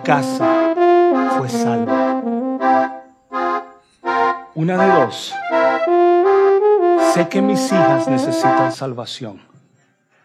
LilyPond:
<<
  \new Staff \with { instrumentName = "Accordion" } { \time 4/4 \key f \minor \tempo 4 = 165 << { r1 | r1 | r1 | r2 r8 g''16 f''16 e''4 |
r1 | r1 | } \\ { r4 <c' f' aes'>8 r4. <c' f' aes'>8 r8 | r4 <c' e' g'>8 r4. <c' e' g'>8 r8 | r4 <c' f' aes'>8 r4. <c' f' bes'>8 r8 | r4 <c' e' g'>8 r4. <c' e' bes'>8 r8 |
r4 <c' f' aes'>8 r4. <c' f' g'>8 r8 | r4 <c' e' g'>8 r4. <c' e' g'>8 r8 | } >> }
  \new Staff \with { instrumentName = "French horn" } { \time 4/4 \key f \minor c'4 e'4 f'4 c'8 c'8 | bes4 c'4 bes8 c'8 c'8. r16 | r1 | r1 |
f'4 g'4 aes'8 f'8 e'8 e'8 | c'4 e'4 c'8 e'8 e'8. r16 | }
>>